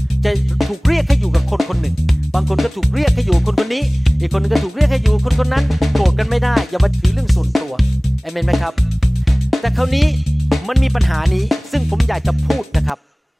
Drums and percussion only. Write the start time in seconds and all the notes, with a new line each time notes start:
0.10 closed hi-hat
0.25 closed hi-hat
0.35 closed hi-hat
0.49 closed hi-hat
0.61 snare
0.73 closed hi-hat
0.85 kick, closed hi-hat
0.99 closed hi-hat
1.10 kick, closed hi-hat
1.23 closed hi-hat
1.35 kick, snare, closed hi-hat
1.48 closed hi-hat
1.60 snare
1.73 snare, closed hi-hat
1.84 closed hi-hat
1.97 closed hi-hat
2.09 kick, closed hi-hat
2.23 closed hi-hat
2.34 closed hi-hat
2.47 closed hi-hat
2.59 snare
2.71 closed hi-hat
2.83 kick, closed hi-hat
2.96 closed hi-hat
3.07 kick, closed hi-hat
3.20 closed hi-hat
3.32 kick, snare, closed hi-hat
3.46 closed hi-hat
3.58 snare
3.70 snare, closed hi-hat
3.82 open hi-hat
3.95 closed hi-hat
4.06 kick, closed hi-hat
4.20 closed hi-hat
4.31 closed hi-hat
4.44 closed hi-hat
4.55 snare
4.69 closed hi-hat
4.81 kick, closed hi-hat
4.95 closed hi-hat
5.06 kick, closed hi-hat
5.19 closed hi-hat
5.31 kick, snare, closed hi-hat
5.44 closed hi-hat
5.56 snare
5.70 snare
5.82 snare
5.95 snare
6.06 kick, closed hi-hat
6.20 snare, closed hi-hat
6.31 closed hi-hat
6.45 closed hi-hat
6.57 snare
6.69 closed hi-hat
6.80 kick, closed hi-hat
6.93 closed hi-hat
7.05 kick, closed hi-hat
7.18 closed hi-hat
7.29 kick, closed hi-hat
7.44 closed hi-hat
7.55 snare
7.68 closed hi-hat
7.79 kick, open hi-hat
7.92 closed hi-hat
8.04 closed hi-hat
8.18 closed hi-hat
8.29 closed hi-hat
8.42 closed hi-hat
8.53 snare
8.66 closed hi-hat
8.78 kick, closed hi-hat
8.91 closed hi-hat
9.03 kick, closed hi-hat
9.16 closed hi-hat
9.27 kick, snare, closed hi-hat
9.41 closed hi-hat
9.53 snare
9.66 closed hi-hat
9.78 open hi-hat
9.90 closed hi-hat
10.02 kick, closed hi-hat
10.16 closed hi-hat
10.26 closed hi-hat
10.40 closed hi-hat
10.52 snare
10.65 closed hi-hat
10.76 kick, closed hi-hat
10.90 closed hi-hat
11.01 kick, closed hi-hat
11.14 closed hi-hat
11.26 kick, closed hi-hat
11.39 closed hi-hat
11.51 snare
11.64 snare, closed hi-hat
11.76 open hi-hat
11.89 closed hi-hat
12.00 kick, closed hi-hat
12.14 closed hi-hat
12.25 closed hi-hat
12.38 closed hi-hat
12.50 snare
12.63 closed hi-hat
12.74 kick, closed hi-hat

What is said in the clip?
จะถูกเรียกให้อยู่กับคนคนหนึ่งบางคนก็ถูกเรียกให้อยู่คนคนนี้อีกคนนึงก็ถูกเรียกให้อยู่คนคนนั้นโกรธกันไม่ได้ อย่ามาถือเรื่องส่วนตัวเอเมนไหมครับแต่คราวนี้มันมีปัญหานี้ซึ่งผมอยากจะพูดนะครับ